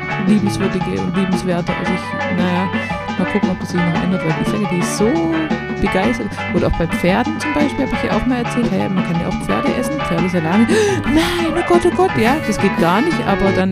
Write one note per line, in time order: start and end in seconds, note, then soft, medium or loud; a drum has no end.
0.00 0.34 F#4 medium
0.00 1.84 D5 medium
0.00 1.84 F#5 medium
0.00 1.84 C#6 medium
0.00 low conga medium
0.00 maracas soft
0.08 0.27 D3 medium
0.08 0.20 F#3 medium
0.08 0.20 A3 medium
0.08 0.21 C#4 medium
0.08 0.21 A4 medium
0.08 closed hi-hat soft
0.08 low agogo medium
0.08 maracas medium
0.20 muted conga medium
0.20 high conga medium
0.27 0.77 D3 medium
0.27 snare medium
0.27 closed hi-hat medium
0.37 maracas medium
0.45 closed hi-hat soft
0.45 low agogo medium
0.55 low conga medium
0.55 maracas soft
0.60 0.72 F#3 medium
0.60 0.73 A3 medium
0.60 0.74 C#4 medium
0.60 0.74 A4 medium
0.60 snare soft
0.60 closed hi-hat medium
0.60 muted conga medium
0.60 high conga medium
0.71 maracas medium
0.81 1.30 D2 loud
0.81 kick medium
0.81 closed hi-hat medium
0.81 low agogo medium
0.89 maracas soft
0.96 closed hi-hat soft
0.96 low agogo medium
0.96 maracas loud
1.07 muted conga medium
1.07 low conga medium
1.14 1.26 F#3 medium
1.14 1.27 A3 medium
1.14 1.27 A4 medium
1.14 closed hi-hat medium
1.25 low conga soft
1.32 1.83 D2 medium
1.32 snare medium
1.32 closed hi-hat medium
1.32 low agogo medium
1.32 maracas medium
1.43 high conga medium
1.50 closed hi-hat soft
1.50 muted conga medium
1.50 maracas soft
1.58 low conga medium
1.58 maracas medium
1.68 1.79 F#3 medium
1.68 1.79 A3 medium
1.68 1.80 C#4 medium
1.68 1.77 E4 medium
1.68 1.80 A4 medium
1.68 kick medium
1.68 closed hi-hat medium
1.68 low agogo medium
1.78 1.86 C#4 medium
1.84 2.19 G1 loud
1.84 1.96 B3 medium
1.84 1.96 D4 medium
1.84 1.95 D4 medium
1.84 1.97 A4 medium
1.84 3.93 B4 medium
1.84 3.93 G5 medium
1.84 3.93 A5 medium
1.84 kick medium
1.84 closed hi-hat medium
1.84 muted conga loud
1.84 high conga medium
1.84 low agogo medium
1.84 maracas loud
1.94 2.03 G4 medium
2.03 2.11 B4 medium
2.03 closed hi-hat medium
2.03 low conga soft
2.11 2.20 D5 medium
2.11 low conga medium
2.19 2.37 G2 medium
2.19 2.31 B3 medium
2.19 2.32 D4 medium
2.19 2.32 A4 medium
2.19 2.29 C#5 medium
2.19 closed hi-hat medium
2.19 low agogo medium
2.19 maracas medium
2.29 2.37 A4 medium
2.29 muted conga medium
2.29 high conga medium
2.29 low conga soft
2.37 2.87 G2 medium
2.37 2.47 G4 medium
2.37 snare medium
2.37 closed hi-hat medium
2.37 low conga soft
2.47 2.56 B4 medium
2.47 low conga soft
2.47 maracas medium
2.56 2.65 B4 medium
2.56 closed hi-hat soft
2.56 low conga soft
2.56 low agogo medium
2.64 2.74 A4 medium
2.64 low conga medium
2.73 2.84 B3 medium
2.73 2.84 D4 medium
2.73 2.85 A4 medium
2.73 2.82 C#5 medium
2.73 snare soft
2.73 closed hi-hat soft
2.73 muted conga medium
2.73 high conga medium
2.73 low conga soft
2.81 2.91 E5 medium
2.81 maracas medium
2.90 3.40 G1 medium
2.90 3.00 D5 medium
2.90 kick medium
2.90 closed hi-hat medium
2.90 low agogo medium
3.00 3.08 B4 medium
3.00 low conga soft
3.00 maracas soft
3.08 3.17 G4 medium
3.08 closed hi-hat soft
3.08 high conga medium
3.08 low agogo medium
3.08 maracas medium
3.18 3.26 D4 medium
3.18 muted conga medium
3.18 low conga medium
3.24 3.35 B3 medium
3.24 3.37 B3 medium
3.24 3.36 D4 medium
3.24 3.37 A4 medium
3.24 closed hi-hat soft
3.35 low conga soft
3.42 3.92 G1 medium
3.42 snare medium
3.42 closed hi-hat medium
3.42 low agogo medium
3.42 maracas medium
3.52 high conga medium
3.60 closed hi-hat soft
3.60 muted conga loud
3.60 low conga soft
3.60 maracas soft
3.69 muted clean electric guitar stroke medium
3.69 low conga medium
3.69 maracas medium
3.75 3.87 B3 medium
3.75 3.88 D4 medium
3.75 3.87 D4 medium
3.75 3.89 A4 medium
3.75 kick medium
3.75 closed hi-hat medium
3.75 low agogo medium
3.86 3.95 F4 medium
3.86 maracas soft
3.94 4.28 D2 loud
3.94 4.05 F#3 medium
3.94 4.05 A3 medium
3.94 4.06 C#4 medium
3.94 4.03 F#4 medium
3.94 4.06 A4 medium
3.94 6.03 D5 medium
3.94 6.03 F#5 medium
3.94 6.03 C#6 medium
3.94 kick medium
3.94 closed hi-hat medium
3.94 muted conga loud
3.94 high conga loud
3.94 low agogo medium
3.94 maracas medium
4.03 4.12 A3 medium
4.12 4.21 C#4 medium
4.12 closed hi-hat medium
4.20 4.29 E4 medium
4.20 low conga medium
4.20 maracas soft
4.29 4.45 D3 medium
4.29 4.40 F#3 medium
4.29 4.40 A3 medium
4.29 4.41 C#4 medium
4.29 4.36 F#4 medium
4.29 4.41 A4 medium
4.29 closed hi-hat medium
4.29 low agogo medium
4.29 maracas medium
4.36 4.46 A4 medium
4.36 muted conga medium
4.36 high conga medium
4.46 4.96 D3 medium
4.46 4.54 D5 loud
4.46 snare medium
4.46 closed hi-hat medium
4.54 4.63 C5 medium
4.54 maracas medium
4.63 4.71 C#5 loud
4.63 closed hi-hat medium
4.63 low agogo medium
4.71 4.81 A4 medium
4.71 low conga medium
4.71 maracas soft
4.80 4.92 F#3 medium
4.80 4.92 A3 medium
4.80 4.93 C#4 medium
4.80 4.90 F#4 medium
4.80 snare soft
4.80 closed hi-hat medium
4.80 muted conga loud
4.80 high conga loud
4.84 4.97 D4 medium
4.84 4.94 A4 medium
4.90 maracas medium
4.97 5.48 D2 loud
4.97 5.07 C#4 medium
4.97 kick medium
4.97 closed hi-hat medium
4.97 low agogo medium
5.06 5.12 F#4 medium
5.06 maracas soft
5.15 closed hi-hat medium
5.15 high conga medium
5.15 low agogo medium
5.15 maracas medium
5.24 muted conga medium
5.24 low conga medium
5.32 5.45 F#3 medium
5.32 5.45 A3 medium
5.32 5.50 G4 medium
5.32 closed hi-hat soft
5.37 5.46 C#4 medium
5.37 5.46 A4 medium
5.42 low conga soft
5.50 6.00 D2 medium
5.50 5.83 F#4 medium
5.50 snare medium
5.50 closed hi-hat medium
5.50 low agogo medium
5.50 maracas medium
5.60 high conga medium
5.68 closed hi-hat soft
5.68 muted conga loud
5.68 maracas soft
5.76 low conga medium
5.76 maracas medium
5.85 5.97 F#3 medium
5.85 5.97 A3 medium
5.85 5.98 C#4 medium
5.85 6.03 A4 medium
5.85 5.98 A4 medium
5.85 kick medium
5.85 closed hi-hat soft
5.85 low agogo medium
6.02 6.36 G1 loud
6.02 6.13 G3 medium
6.02 6.14 B3 medium
6.02 6.14 D4 medium
6.02 6.14 A4 medium
6.02 8.10 B4 medium
6.02 8.10 G5 medium
6.02 8.10 A5 medium
6.02 kick medium
6.02 closed hi-hat medium
6.02 muted conga loud
6.02 high conga loud
6.02 low agogo medium
6.02 maracas medium
6.21 closed hi-hat medium
6.30 low conga medium
6.30 maracas soft
6.37 6.54 G2 medium
6.37 6.49 G3 medium
6.37 6.49 B3 medium
6.37 6.50 D4 medium
6.37 6.50 A4 medium
6.37 closed hi-hat medium
6.37 low agogo medium
6.37 maracas medium
6.49 muted conga medium
6.49 high conga medium
6.54 7.04 G2 medium
6.54 snare medium
6.54 closed hi-hat medium
6.73 closed hi-hat medium
6.73 low agogo medium
6.83 low conga medium
6.83 maracas soft
6.90 7.01 G3 medium
6.90 7.01 B3 medium
6.90 7.02 D4 medium
6.90 7.02 A4 medium
6.90 closed hi-hat soft
6.90 muted conga medium
6.90 high conga loud
7.01 maracas medium
7.08 7.57 G1 loud
7.08 kick medium
7.08 closed hi-hat medium
7.08 low agogo medium
7.17 maracas soft
7.24 closed hi-hat medium
7.24 high conga medium
7.24 low agogo medium
7.24 maracas medium
7.36 muted conga medium
7.36 low conga medium
7.40 7.52 G3 medium
7.40 7.53 B3 medium
7.40 7.53 D4 medium
7.40 7.54 A4 medium
7.40 7.59 B4 medium
7.40 closed hi-hat medium
7.53 low conga soft
7.59 8.08 G1 medium
7.59 7.92 A4 medium
7.59 snare medium
7.59 closed hi-hat medium
7.59 low agogo medium
7.59 maracas medium
7.70 high conga medium
7.78 closed hi-hat soft
7.78 muted conga medium
7.78 maracas soft
7.86 low conga medium
7.86 maracas medium
7.92 8.04 G3 medium
7.92 8.05 B3 medium
7.92 8.05 D4 medium
7.92 8.05 A4 medium
7.92 8.11 C#5 loud
7.92 kick medium
7.92 closed hi-hat medium
7.92 low agogo medium
8.10 8.44 D2 loud
8.10 8.21 F#3 medium
8.10 8.22 A3 medium
8.10 8.22 C#4 medium
8.10 10.16 D4 medium
8.10 8.22 A4 medium
8.10 10.17 F#5 medium
8.10 10.17 C#6 medium
8.10 kick medium
8.10 closed hi-hat medium
8.10 muted conga loud
8.10 high conga medium
8.10 low agogo medium
8.10 maracas loud
8.29 closed hi-hat medium
8.38 low conga medium
8.38 maracas soft
8.44 8.61 D3 medium
8.44 8.56 F#3 medium
8.44 8.57 A3 medium
8.44 8.57 C#4 medium
8.44 8.58 A4 medium
8.44 closed hi-hat medium
8.44 low agogo medium
8.44 maracas medium
8.55 muted conga medium
8.55 high conga medium
8.62 9.11 D3 medium
8.62 snare loud
8.62 closed hi-hat medium
8.71 maracas medium
8.80 closed hi-hat soft
8.80 low agogo medium
8.89 low conga medium
8.89 maracas soft
8.97 9.08 F#3 medium
8.97 9.08 A3 medium
8.97 9.09 C#4 medium
8.97 9.10 A4 medium
8.97 snare soft
8.97 closed hi-hat medium
8.97 muted conga medium
8.97 high conga loud
9.06 maracas medium
9.14 9.64 D2 loud
9.14 kick medium
9.14 closed hi-hat medium
9.14 low agogo medium
9.24 maracas soft
9.31 closed hi-hat soft
9.31 high conga medium
9.31 low agogo medium
9.31 maracas medium
9.41 muted conga medium
9.41 low conga medium
9.49 9.60 F#3 medium
9.49 9.61 A3 medium
9.49 9.61 C#4 medium
9.49 9.62 A4 medium
9.49 9.65 D5 medium
9.49 closed hi-hat soft
9.58 low conga soft
9.65 10.16 D2 loud
9.65 9.98 C#5 loud
9.65 snare medium
9.65 closed hi-hat medium
9.65 low agogo medium
9.65 maracas medium
9.76 high conga medium
9.84 closed hi-hat soft
9.84 muted conga loud
9.84 maracas soft
9.91 low conga medium
9.91 maracas medium
9.99 10.11 F#3 medium
9.99 10.12 A3 medium
9.99 10.12 C#4 medium
9.99 10.13 A4 medium
9.99 10.10 D5 loud
9.99 kick medium
9.99 closed hi-hat medium
9.99 low agogo medium
10.17 10.51 G1 loud
10.17 10.28 G3 medium
10.17 10.29 D4 medium
10.17 10.29 A4 medium
10.17 12.24 B4 medium
10.17 12.24 G5 medium
10.17 12.24 A5 medium
10.17 muted clean electric guitar stroke medium
10.17 kick medium
10.17 closed hi-hat medium
10.17 muted conga loud
10.17 high conga loud
10.17 low agogo medium
10.17 maracas medium
10.34 10.51 F#4 medium
10.34 closed hi-hat medium
10.34 low conga soft
10.34 maracas soft
10.44 low conga medium
10.44 maracas soft
10.51 10.69 G2 medium
10.51 10.63 G3 medium
10.51 10.63 B3 medium
10.51 10.64 D4 medium
10.51 11.04 G4 medium
10.51 10.64 A4 medium
10.51 closed hi-hat medium
10.51 low agogo medium
10.51 maracas medium
10.61 muted conga medium
10.61 high conga medium
10.61 maracas soft
10.70 11.20 G2 medium
10.70 snare loud
10.70 closed hi-hat medium
10.77 maracas medium
10.85 closed hi-hat medium
10.85 low conga soft
10.85 low agogo medium
10.85 maracas soft
10.97 low conga medium
11.04 11.15 G3 medium
11.04 11.16 B3 medium
11.04 11.16 D4 medium
11.04 11.17 A4 medium
11.04 closed hi-hat medium
11.04 muted conga loud
11.04 high conga loud
11.13 low conga soft
11.13 maracas medium
11.22 11.71 G1 loud
11.22 kick medium
11.22 closed hi-hat medium
11.22 low conga soft
11.22 low agogo medium
11.22 maracas soft
11.30 maracas soft
11.38 11.48 E5 medium
11.38 closed hi-hat medium
11.38 high conga medium
11.38 low agogo medium
11.38 maracas loud
11.48 11.57 C#5 medium
11.48 muted conga medium
11.48 low conga medium
11.57 11.67 G3 medium
11.57 11.68 B3 medium
11.57 11.68 D4 medium
11.57 11.69 A4 medium
11.57 11.65 G5 medium
11.57 closed hi-hat medium
11.65 11.74 C#5 medium
11.73 12.23 G1 medium
11.73 11.83 B4 medium
11.73 snare medium
11.73 closed hi-hat medium
11.73 low conga soft
11.73 low agogo medium
11.73 maracas loud
11.83 11.92 A4 medium
11.83 high conga medium
11.92 12.02 B4 medium
11.92 closed hi-hat soft
11.92 muted conga loud
11.92 low conga soft
11.99 low conga medium
11.99 maracas medium
12.08 12.19 G3 medium
12.08 12.19 B3 medium
12.08 12.20 D4 medium
12.08 muted clean electric guitar stroke medium
12.08 kick medium
12.08 closed hi-hat medium
12.08 low agogo medium
12.08 maracas soft
12.25 12.59 D2 loud
12.25 12.36 F#3 medium
12.25 12.36 A3 medium
12.25 12.37 C#4 medium
12.25 12.35 C#4 medium
12.25 13.61 D4 medium
12.25 12.34 A4 medium
12.25 12.37 A4 medium
12.25 12.59 C#5 medium
12.25 13.61 F#5 medium
12.25 13.61 C#6 medium
12.25 kick medium
12.25 closed hi-hat medium
12.25 muted conga medium
12.25 high conga medium
12.25 low conga soft
12.25 low agogo medium
12.25 maracas medium
12.42 12.52 D4 medium
12.42 12.50 B4 medium
12.42 closed hi-hat soft
12.51 low conga medium
12.51 maracas soft
12.57 12.77 D2 medium
12.57 12.71 F#3 medium
12.57 12.71 A3 medium
12.57 12.78 C#4 medium
12.57 12.75 A4 medium
12.57 12.94 B4 medium
12.57 closed hi-hat soft
12.57 low agogo medium
12.57 maracas medium
12.62 12.72 C#4 medium
12.62 12.72 A4 medium
12.70 muted conga medium
12.70 high conga medium
12.70 low conga soft
12.74 13.10 A1 medium
12.74 12.93 A3 medium
12.74 12.94 F#4 medium
12.74 snare medium
12.74 closed hi-hat medium
12.86 maracas medium
12.92 13.08 C#4 medium
12.92 13.09 A4 medium
12.92 13.28 A4 medium
12.92 closed hi-hat soft
12.92 low conga soft
12.92 low agogo medium
13.04 low conga medium
13.09 13.28 D3 medium
13.09 13.23 F#3 medium
13.09 13.23 A3 medium
13.09 13.17 C#4 medium
13.09 13.18 A4 medium
13.09 snare soft
13.09 closed hi-hat soft
13.09 muted conga medium
13.09 high conga medium
13.14 13.23 C#4 medium
13.14 13.24 A4 medium
13.21 maracas medium
13.26 13.61 A1 medium
13.26 13.61 F#4 medium
13.26 13.45 F#4 medium
13.26 13.61 C#5 medium
13.26 kick medium
13.26 closed hi-hat medium
13.26 low conga soft
13.26 low agogo medium
13.38 maracas soft
13.45 13.61 A4 medium
13.45 closed hi-hat medium
13.45 high conga medium
13.45 low agogo medium
13.45 maracas medium
13.56 muted conga medium
13.56 low conga medium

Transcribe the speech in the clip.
liebenswürdige und liebenswerte. Also ich, naja, mal gucken, ob das sich noch ändert, weil ich sage, die ist so begeistert. Oder auch bei Pferden zum Beispiel, habe ich ja auch mal erzählt, hey, man kann ja auch Pferde essen, Pferdesalami. Nein, oh Gott, oh Gott, ja, das geht gar nicht, aber dann